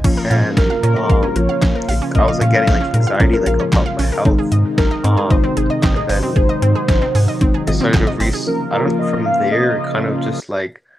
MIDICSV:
0, 0, Header, 1, 7, 480
1, 0, Start_track
1, 0, Key_signature, -5, "minor"
1, 0, Tempo, 526316
1, 39, Time_signature, 4, 2, 24, 8
1, 9488, End_track
2, 0, Start_track
2, 0, Title_t, "Soft synth lead"
2, 0, Program_c, 0, 80
2, 521, Note_on_c, 0, 70, 85
2, 743, Note_off_c, 0, 70, 0
2, 760, Note_on_c, 0, 70, 98
2, 1240, Note_on_c, 0, 73, 105
2, 1254, Note_off_c, 0, 70, 0
2, 1720, Note_off_c, 0, 73, 0
2, 1958, Note_on_c, 0, 75, 114
2, 2182, Note_off_c, 0, 75, 0
2, 2198, Note_on_c, 0, 77, 127
2, 2919, Note_on_c, 0, 70, 98
2, 2933, Note_off_c, 0, 77, 0
2, 3639, Note_off_c, 0, 70, 0
2, 4358, Note_on_c, 0, 70, 93
2, 4582, Note_off_c, 0, 70, 0
2, 4598, Note_on_c, 0, 70, 94
2, 4838, Note_on_c, 0, 72, 107
2, 4852, Note_off_c, 0, 70, 0
2, 5197, Note_on_c, 0, 75, 118
2, 5210, Note_off_c, 0, 72, 0
2, 5557, Note_on_c, 0, 72, 117
2, 5571, Note_off_c, 0, 75, 0
2, 7238, Note_off_c, 0, 72, 0
2, 7721, Note_on_c, 0, 70, 99
2, 7943, Note_off_c, 0, 70, 0
2, 7961, Note_on_c, 0, 70, 91
2, 8183, Note_off_c, 0, 70, 0
2, 8200, Note_on_c, 0, 75, 101
2, 8441, Note_on_c, 0, 77, 112
2, 8454, Note_off_c, 0, 75, 0
2, 8674, Note_off_c, 0, 77, 0
2, 8680, Note_on_c, 0, 75, 111
2, 9363, Note_off_c, 0, 75, 0
2, 9488, End_track
3, 0, Start_track
3, 0, Title_t, "Synth arpeggio sound"
3, 0, Program_c, 1, 84
3, 38, Note_on_c, 1, 61, 91
3, 117, Note_off_c, 1, 61, 0
3, 158, Note_on_c, 1, 70, 84
3, 237, Note_off_c, 1, 70, 0
3, 278, Note_on_c, 1, 77, 83
3, 357, Note_off_c, 1, 77, 0
3, 639, Note_on_c, 1, 77, 82
3, 718, Note_off_c, 1, 77, 0
3, 760, Note_on_c, 1, 61, 96
3, 838, Note_off_c, 1, 61, 0
3, 878, Note_on_c, 1, 70, 81
3, 957, Note_off_c, 1, 70, 0
3, 999, Note_on_c, 1, 77, 85
3, 1078, Note_off_c, 1, 77, 0
3, 1119, Note_on_c, 1, 61, 92
3, 1198, Note_off_c, 1, 61, 0
3, 1240, Note_on_c, 1, 70, 82
3, 1318, Note_off_c, 1, 70, 0
3, 1359, Note_on_c, 1, 77, 83
3, 1437, Note_off_c, 1, 77, 0
3, 1479, Note_on_c, 1, 61, 99
3, 1558, Note_off_c, 1, 61, 0
3, 1599, Note_on_c, 1, 70, 85
3, 1678, Note_off_c, 1, 70, 0
3, 1719, Note_on_c, 1, 77, 85
3, 1798, Note_off_c, 1, 77, 0
3, 1839, Note_on_c, 1, 61, 92
3, 1918, Note_off_c, 1, 61, 0
3, 1959, Note_on_c, 1, 70, 80
3, 2037, Note_off_c, 1, 70, 0
3, 2080, Note_on_c, 1, 77, 88
3, 2158, Note_off_c, 1, 77, 0
3, 2199, Note_on_c, 1, 61, 95
3, 2278, Note_off_c, 1, 61, 0
3, 2320, Note_on_c, 1, 70, 83
3, 2398, Note_off_c, 1, 70, 0
3, 2560, Note_on_c, 1, 61, 91
3, 2638, Note_off_c, 1, 61, 0
3, 2680, Note_on_c, 1, 70, 82
3, 2758, Note_off_c, 1, 70, 0
3, 2800, Note_on_c, 1, 77, 84
3, 2878, Note_off_c, 1, 77, 0
3, 2920, Note_on_c, 1, 61, 97
3, 2998, Note_off_c, 1, 61, 0
3, 3040, Note_on_c, 1, 70, 82
3, 3118, Note_off_c, 1, 70, 0
3, 3159, Note_on_c, 1, 77, 89
3, 3238, Note_off_c, 1, 77, 0
3, 3280, Note_on_c, 1, 61, 94
3, 3358, Note_off_c, 1, 61, 0
3, 3399, Note_on_c, 1, 70, 84
3, 3478, Note_off_c, 1, 70, 0
3, 3518, Note_on_c, 1, 77, 85
3, 3597, Note_off_c, 1, 77, 0
3, 3639, Note_on_c, 1, 61, 94
3, 3717, Note_off_c, 1, 61, 0
3, 3759, Note_on_c, 1, 70, 81
3, 3837, Note_off_c, 1, 70, 0
3, 3879, Note_on_c, 1, 60, 90
3, 3957, Note_off_c, 1, 60, 0
3, 3999, Note_on_c, 1, 68, 80
3, 4078, Note_off_c, 1, 68, 0
3, 4119, Note_on_c, 1, 75, 86
3, 4197, Note_off_c, 1, 75, 0
3, 4479, Note_on_c, 1, 75, 87
3, 4557, Note_off_c, 1, 75, 0
3, 4599, Note_on_c, 1, 60, 98
3, 4677, Note_off_c, 1, 60, 0
3, 4718, Note_on_c, 1, 68, 84
3, 4797, Note_off_c, 1, 68, 0
3, 4838, Note_on_c, 1, 75, 87
3, 4917, Note_off_c, 1, 75, 0
3, 4958, Note_on_c, 1, 60, 92
3, 5037, Note_off_c, 1, 60, 0
3, 5078, Note_on_c, 1, 68, 83
3, 5157, Note_off_c, 1, 68, 0
3, 5198, Note_on_c, 1, 75, 83
3, 5277, Note_off_c, 1, 75, 0
3, 5318, Note_on_c, 1, 60, 100
3, 5397, Note_off_c, 1, 60, 0
3, 5437, Note_on_c, 1, 68, 84
3, 5517, Note_off_c, 1, 68, 0
3, 5558, Note_on_c, 1, 75, 84
3, 5637, Note_off_c, 1, 75, 0
3, 5678, Note_on_c, 1, 60, 95
3, 5757, Note_off_c, 1, 60, 0
3, 5800, Note_on_c, 1, 68, 81
3, 5878, Note_off_c, 1, 68, 0
3, 5920, Note_on_c, 1, 75, 87
3, 5998, Note_off_c, 1, 75, 0
3, 6039, Note_on_c, 1, 60, 98
3, 6118, Note_off_c, 1, 60, 0
3, 6160, Note_on_c, 1, 68, 82
3, 6238, Note_off_c, 1, 68, 0
3, 6400, Note_on_c, 1, 60, 95
3, 6478, Note_off_c, 1, 60, 0
3, 6520, Note_on_c, 1, 68, 84
3, 6598, Note_off_c, 1, 68, 0
3, 6640, Note_on_c, 1, 75, 86
3, 6718, Note_off_c, 1, 75, 0
3, 6761, Note_on_c, 1, 60, 102
3, 6839, Note_off_c, 1, 60, 0
3, 6879, Note_on_c, 1, 68, 83
3, 6958, Note_off_c, 1, 68, 0
3, 7000, Note_on_c, 1, 75, 89
3, 7078, Note_off_c, 1, 75, 0
3, 7120, Note_on_c, 1, 60, 97
3, 7198, Note_off_c, 1, 60, 0
3, 7240, Note_on_c, 1, 68, 88
3, 7318, Note_off_c, 1, 68, 0
3, 7360, Note_on_c, 1, 75, 91
3, 7438, Note_off_c, 1, 75, 0
3, 7480, Note_on_c, 1, 60, 95
3, 7558, Note_off_c, 1, 60, 0
3, 7600, Note_on_c, 1, 68, 80
3, 7678, Note_off_c, 1, 68, 0
3, 9488, End_track
4, 0, Start_track
4, 0, Title_t, "Synth keys"
4, 0, Program_c, 2, 88
4, 38, Note_on_c, 2, 61, 82
4, 39, Note_on_c, 2, 53, 90
4, 39, Note_on_c, 2, 58, 82
4, 39, Note_on_c, 2, 65, 94
4, 537, Note_off_c, 2, 61, 0
4, 538, Note_off_c, 2, 53, 0
4, 538, Note_off_c, 2, 58, 0
4, 538, Note_off_c, 2, 65, 0
4, 998, Note_on_c, 2, 53, 73
4, 998, Note_on_c, 2, 58, 65
4, 998, Note_on_c, 2, 61, 65
4, 998, Note_on_c, 2, 68, 81
4, 1123, Note_off_c, 2, 53, 0
4, 1123, Note_off_c, 2, 58, 0
4, 1123, Note_off_c, 2, 61, 0
4, 1123, Note_off_c, 2, 68, 0
4, 1238, Note_on_c, 2, 53, 69
4, 1238, Note_on_c, 2, 61, 63
4, 1238, Note_on_c, 2, 65, 74
4, 1239, Note_on_c, 2, 58, 64
4, 1613, Note_off_c, 2, 53, 0
4, 1613, Note_off_c, 2, 58, 0
4, 1613, Note_off_c, 2, 61, 0
4, 1613, Note_off_c, 2, 65, 0
4, 1957, Note_on_c, 2, 53, 74
4, 1957, Note_on_c, 2, 58, 68
4, 1958, Note_on_c, 2, 61, 68
4, 1958, Note_on_c, 2, 65, 82
4, 2457, Note_off_c, 2, 53, 0
4, 2457, Note_off_c, 2, 58, 0
4, 2457, Note_off_c, 2, 61, 0
4, 2457, Note_off_c, 2, 65, 0
4, 2917, Note_on_c, 2, 53, 75
4, 2917, Note_on_c, 2, 61, 68
4, 2918, Note_on_c, 2, 58, 69
4, 2918, Note_on_c, 2, 65, 83
4, 3043, Note_off_c, 2, 53, 0
4, 3043, Note_off_c, 2, 58, 0
4, 3043, Note_off_c, 2, 61, 0
4, 3043, Note_off_c, 2, 65, 0
4, 3157, Note_on_c, 2, 61, 64
4, 3158, Note_on_c, 2, 53, 70
4, 3158, Note_on_c, 2, 58, 64
4, 3158, Note_on_c, 2, 65, 78
4, 3532, Note_off_c, 2, 53, 0
4, 3532, Note_off_c, 2, 61, 0
4, 3532, Note_off_c, 2, 65, 0
4, 3533, Note_off_c, 2, 58, 0
4, 3877, Note_on_c, 2, 51, 89
4, 3877, Note_on_c, 2, 56, 83
4, 3877, Note_on_c, 2, 60, 80
4, 3877, Note_on_c, 2, 63, 102
4, 4377, Note_off_c, 2, 51, 0
4, 4377, Note_off_c, 2, 56, 0
4, 4377, Note_off_c, 2, 60, 0
4, 4377, Note_off_c, 2, 63, 0
4, 4838, Note_on_c, 2, 51, 75
4, 4838, Note_on_c, 2, 63, 83
4, 4839, Note_on_c, 2, 56, 68
4, 4839, Note_on_c, 2, 60, 69
4, 4963, Note_off_c, 2, 51, 0
4, 4963, Note_off_c, 2, 63, 0
4, 4964, Note_off_c, 2, 56, 0
4, 4964, Note_off_c, 2, 60, 0
4, 5078, Note_on_c, 2, 51, 70
4, 5078, Note_on_c, 2, 56, 63
4, 5078, Note_on_c, 2, 63, 79
4, 5079, Note_on_c, 2, 60, 65
4, 5453, Note_off_c, 2, 51, 0
4, 5453, Note_off_c, 2, 56, 0
4, 5453, Note_off_c, 2, 60, 0
4, 5453, Note_off_c, 2, 63, 0
4, 5798, Note_on_c, 2, 51, 74
4, 5798, Note_on_c, 2, 60, 67
4, 5799, Note_on_c, 2, 56, 71
4, 5799, Note_on_c, 2, 63, 84
4, 6297, Note_off_c, 2, 51, 0
4, 6298, Note_off_c, 2, 56, 0
4, 6298, Note_off_c, 2, 60, 0
4, 6298, Note_off_c, 2, 63, 0
4, 6758, Note_on_c, 2, 51, 91
4, 6758, Note_on_c, 2, 56, 85
4, 6758, Note_on_c, 2, 60, 82
4, 6758, Note_on_c, 2, 63, 101
4, 6883, Note_off_c, 2, 51, 0
4, 6883, Note_off_c, 2, 56, 0
4, 6883, Note_off_c, 2, 60, 0
4, 6883, Note_off_c, 2, 63, 0
4, 6998, Note_on_c, 2, 51, 86
4, 6998, Note_on_c, 2, 56, 78
4, 6998, Note_on_c, 2, 60, 78
4, 6998, Note_on_c, 2, 65, 92
4, 7373, Note_off_c, 2, 51, 0
4, 7373, Note_off_c, 2, 56, 0
4, 7373, Note_off_c, 2, 60, 0
4, 7373, Note_off_c, 2, 65, 0
4, 7719, Note_on_c, 2, 53, 80
4, 7719, Note_on_c, 2, 58, 71
4, 7720, Note_on_c, 2, 61, 71
4, 7720, Note_on_c, 2, 65, 72
4, 7720, Note_on_c, 2, 70, 84
4, 7844, Note_off_c, 2, 53, 0
4, 7844, Note_off_c, 2, 58, 0
4, 7844, Note_off_c, 2, 61, 0
4, 7844, Note_off_c, 2, 65, 0
4, 7844, Note_off_c, 2, 70, 0
4, 7957, Note_on_c, 2, 65, 77
4, 7958, Note_on_c, 2, 70, 83
4, 8020, Note_off_c, 2, 65, 0
4, 8021, Note_off_c, 2, 70, 0
4, 8079, Note_on_c, 2, 53, 75
4, 8079, Note_on_c, 2, 58, 74
4, 8079, Note_on_c, 2, 61, 73
4, 8079, Note_on_c, 2, 65, 72
4, 8079, Note_on_c, 2, 70, 86
4, 8578, Note_off_c, 2, 53, 0
4, 8578, Note_off_c, 2, 58, 0
4, 8578, Note_off_c, 2, 61, 0
4, 8578, Note_off_c, 2, 65, 0
4, 8578, Note_off_c, 2, 70, 0
4, 9488, End_track
5, 0, Start_track
5, 0, Title_t, "Analog synth pad"
5, 0, Program_c, 3, 89
5, 38, Note_on_c, 3, 49, 76
5, 38, Note_on_c, 3, 53, 70
5, 38, Note_on_c, 3, 58, 69
5, 38, Note_on_c, 3, 65, 89
5, 1939, Note_off_c, 3, 58, 0
5, 1961, Note_on_c, 3, 56, 72
5, 3842, Note_off_c, 3, 49, 0
5, 3842, Note_off_c, 3, 53, 0
5, 3842, Note_off_c, 3, 65, 0
5, 3879, Note_on_c, 3, 48, 80
5, 3879, Note_on_c, 3, 51, 73
5, 3879, Note_on_c, 3, 63, 83
5, 5763, Note_off_c, 3, 56, 0
5, 5800, Note_on_c, 3, 54, 75
5, 7682, Note_off_c, 3, 48, 0
5, 7682, Note_off_c, 3, 51, 0
5, 7682, Note_off_c, 3, 63, 0
5, 7700, Note_off_c, 3, 54, 0
5, 7717, Note_on_c, 3, 49, 79
5, 7717, Note_on_c, 3, 53, 73
5, 7717, Note_on_c, 3, 58, 74
5, 7717, Note_on_c, 3, 65, 88
5, 9488, Note_off_c, 3, 49, 0
5, 9488, Note_off_c, 3, 53, 0
5, 9488, Note_off_c, 3, 58, 0
5, 9488, Note_off_c, 3, 65, 0
5, 9488, End_track
6, 0, Start_track
6, 0, Title_t, "Analog synth bass"
6, 0, Program_c, 4, 38
6, 40, Note_on_c, 4, 34, 112
6, 150, Note_off_c, 4, 34, 0
6, 279, Note_on_c, 4, 46, 100
6, 389, Note_off_c, 4, 46, 0
6, 519, Note_on_c, 4, 34, 107
6, 629, Note_off_c, 4, 34, 0
6, 758, Note_on_c, 4, 46, 98
6, 869, Note_off_c, 4, 46, 0
6, 1000, Note_on_c, 4, 34, 105
6, 1110, Note_off_c, 4, 34, 0
6, 1237, Note_on_c, 4, 34, 104
6, 1348, Note_off_c, 4, 34, 0
6, 1479, Note_on_c, 4, 34, 96
6, 1589, Note_off_c, 4, 34, 0
6, 1718, Note_on_c, 4, 34, 106
6, 1828, Note_off_c, 4, 34, 0
6, 1960, Note_on_c, 4, 34, 110
6, 2070, Note_off_c, 4, 34, 0
6, 2198, Note_on_c, 4, 46, 103
6, 2309, Note_off_c, 4, 46, 0
6, 2439, Note_on_c, 4, 34, 103
6, 2549, Note_off_c, 4, 34, 0
6, 2678, Note_on_c, 4, 46, 96
6, 2789, Note_off_c, 4, 46, 0
6, 2919, Note_on_c, 4, 34, 112
6, 3029, Note_off_c, 4, 34, 0
6, 3158, Note_on_c, 4, 34, 102
6, 3269, Note_off_c, 4, 34, 0
6, 3398, Note_on_c, 4, 34, 108
6, 3509, Note_off_c, 4, 34, 0
6, 3637, Note_on_c, 4, 34, 99
6, 3748, Note_off_c, 4, 34, 0
6, 3879, Note_on_c, 4, 32, 108
6, 3989, Note_off_c, 4, 32, 0
6, 4119, Note_on_c, 4, 44, 102
6, 4229, Note_off_c, 4, 44, 0
6, 4358, Note_on_c, 4, 32, 97
6, 4469, Note_off_c, 4, 32, 0
6, 4597, Note_on_c, 4, 44, 100
6, 4708, Note_off_c, 4, 44, 0
6, 4838, Note_on_c, 4, 32, 114
6, 4949, Note_off_c, 4, 32, 0
6, 5079, Note_on_c, 4, 32, 94
6, 5189, Note_off_c, 4, 32, 0
6, 5319, Note_on_c, 4, 32, 92
6, 5429, Note_off_c, 4, 32, 0
6, 5558, Note_on_c, 4, 32, 99
6, 5669, Note_off_c, 4, 32, 0
6, 5799, Note_on_c, 4, 32, 115
6, 5909, Note_off_c, 4, 32, 0
6, 6038, Note_on_c, 4, 44, 98
6, 6149, Note_off_c, 4, 44, 0
6, 6279, Note_on_c, 4, 32, 105
6, 6389, Note_off_c, 4, 32, 0
6, 6519, Note_on_c, 4, 44, 105
6, 6629, Note_off_c, 4, 44, 0
6, 6758, Note_on_c, 4, 32, 104
6, 6869, Note_off_c, 4, 32, 0
6, 7000, Note_on_c, 4, 32, 104
6, 7109, Note_off_c, 4, 32, 0
6, 7240, Note_on_c, 4, 32, 104
6, 7350, Note_off_c, 4, 32, 0
6, 7479, Note_on_c, 4, 32, 106
6, 7589, Note_off_c, 4, 32, 0
6, 9488, End_track
7, 0, Start_track
7, 0, Title_t, "Drums"
7, 39, Note_on_c, 9, 49, 90
7, 40, Note_on_c, 9, 36, 101
7, 40, Note_on_c, 9, 42, 59
7, 131, Note_off_c, 9, 36, 0
7, 131, Note_off_c, 9, 42, 0
7, 131, Note_off_c, 9, 49, 0
7, 281, Note_on_c, 9, 42, 79
7, 372, Note_off_c, 9, 42, 0
7, 519, Note_on_c, 9, 36, 114
7, 519, Note_on_c, 9, 38, 113
7, 522, Note_on_c, 9, 42, 74
7, 610, Note_off_c, 9, 36, 0
7, 610, Note_off_c, 9, 38, 0
7, 613, Note_off_c, 9, 42, 0
7, 761, Note_on_c, 9, 42, 71
7, 853, Note_off_c, 9, 42, 0
7, 999, Note_on_c, 9, 36, 120
7, 1000, Note_on_c, 9, 42, 69
7, 1091, Note_off_c, 9, 36, 0
7, 1091, Note_off_c, 9, 42, 0
7, 1238, Note_on_c, 9, 42, 75
7, 1330, Note_off_c, 9, 42, 0
7, 1477, Note_on_c, 9, 42, 78
7, 1479, Note_on_c, 9, 36, 116
7, 1483, Note_on_c, 9, 38, 126
7, 1483, Note_on_c, 9, 39, 98
7, 1568, Note_off_c, 9, 42, 0
7, 1571, Note_off_c, 9, 36, 0
7, 1574, Note_off_c, 9, 38, 0
7, 1574, Note_off_c, 9, 39, 0
7, 1720, Note_on_c, 9, 46, 67
7, 1811, Note_off_c, 9, 46, 0
7, 1959, Note_on_c, 9, 42, 57
7, 1960, Note_on_c, 9, 36, 105
7, 2051, Note_off_c, 9, 36, 0
7, 2051, Note_off_c, 9, 42, 0
7, 2202, Note_on_c, 9, 42, 76
7, 2293, Note_off_c, 9, 42, 0
7, 2439, Note_on_c, 9, 36, 112
7, 2439, Note_on_c, 9, 38, 117
7, 2442, Note_on_c, 9, 42, 76
7, 2530, Note_off_c, 9, 36, 0
7, 2530, Note_off_c, 9, 38, 0
7, 2533, Note_off_c, 9, 42, 0
7, 2680, Note_on_c, 9, 42, 75
7, 2772, Note_off_c, 9, 42, 0
7, 2918, Note_on_c, 9, 42, 70
7, 2919, Note_on_c, 9, 36, 119
7, 3009, Note_off_c, 9, 42, 0
7, 3010, Note_off_c, 9, 36, 0
7, 3158, Note_on_c, 9, 42, 74
7, 3249, Note_off_c, 9, 42, 0
7, 3396, Note_on_c, 9, 42, 78
7, 3399, Note_on_c, 9, 36, 117
7, 3401, Note_on_c, 9, 38, 124
7, 3401, Note_on_c, 9, 39, 101
7, 3487, Note_off_c, 9, 42, 0
7, 3490, Note_off_c, 9, 36, 0
7, 3492, Note_off_c, 9, 38, 0
7, 3492, Note_off_c, 9, 39, 0
7, 3638, Note_on_c, 9, 46, 66
7, 3729, Note_off_c, 9, 46, 0
7, 3878, Note_on_c, 9, 42, 61
7, 3879, Note_on_c, 9, 36, 109
7, 3969, Note_off_c, 9, 42, 0
7, 3970, Note_off_c, 9, 36, 0
7, 4120, Note_on_c, 9, 42, 79
7, 4211, Note_off_c, 9, 42, 0
7, 4358, Note_on_c, 9, 36, 114
7, 4358, Note_on_c, 9, 38, 117
7, 4361, Note_on_c, 9, 42, 75
7, 4449, Note_off_c, 9, 36, 0
7, 4450, Note_off_c, 9, 38, 0
7, 4452, Note_off_c, 9, 42, 0
7, 4600, Note_on_c, 9, 42, 75
7, 4691, Note_off_c, 9, 42, 0
7, 4838, Note_on_c, 9, 36, 126
7, 4838, Note_on_c, 9, 42, 67
7, 4929, Note_off_c, 9, 42, 0
7, 4930, Note_off_c, 9, 36, 0
7, 5078, Note_on_c, 9, 42, 73
7, 5169, Note_off_c, 9, 42, 0
7, 5316, Note_on_c, 9, 42, 79
7, 5319, Note_on_c, 9, 36, 119
7, 5321, Note_on_c, 9, 38, 120
7, 5321, Note_on_c, 9, 39, 102
7, 5407, Note_off_c, 9, 42, 0
7, 5410, Note_off_c, 9, 36, 0
7, 5412, Note_off_c, 9, 38, 0
7, 5412, Note_off_c, 9, 39, 0
7, 5557, Note_on_c, 9, 46, 65
7, 5649, Note_off_c, 9, 46, 0
7, 5799, Note_on_c, 9, 36, 104
7, 5799, Note_on_c, 9, 42, 58
7, 5890, Note_off_c, 9, 36, 0
7, 5890, Note_off_c, 9, 42, 0
7, 6041, Note_on_c, 9, 42, 80
7, 6132, Note_off_c, 9, 42, 0
7, 6278, Note_on_c, 9, 36, 114
7, 6279, Note_on_c, 9, 38, 116
7, 6281, Note_on_c, 9, 42, 75
7, 6369, Note_off_c, 9, 36, 0
7, 6370, Note_off_c, 9, 38, 0
7, 6373, Note_off_c, 9, 42, 0
7, 6520, Note_on_c, 9, 46, 54
7, 6611, Note_off_c, 9, 46, 0
7, 6758, Note_on_c, 9, 42, 73
7, 6759, Note_on_c, 9, 36, 122
7, 6849, Note_off_c, 9, 42, 0
7, 6850, Note_off_c, 9, 36, 0
7, 6999, Note_on_c, 9, 42, 77
7, 7090, Note_off_c, 9, 42, 0
7, 7237, Note_on_c, 9, 42, 78
7, 7239, Note_on_c, 9, 36, 121
7, 7243, Note_on_c, 9, 38, 122
7, 7243, Note_on_c, 9, 39, 107
7, 7328, Note_off_c, 9, 42, 0
7, 7331, Note_off_c, 9, 36, 0
7, 7334, Note_off_c, 9, 38, 0
7, 7334, Note_off_c, 9, 39, 0
7, 7480, Note_on_c, 9, 46, 66
7, 7571, Note_off_c, 9, 46, 0
7, 9488, End_track
0, 0, End_of_file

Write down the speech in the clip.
and um it, I was like getting like anxiety like about my health um and then it started to re I don't from there it kind of just like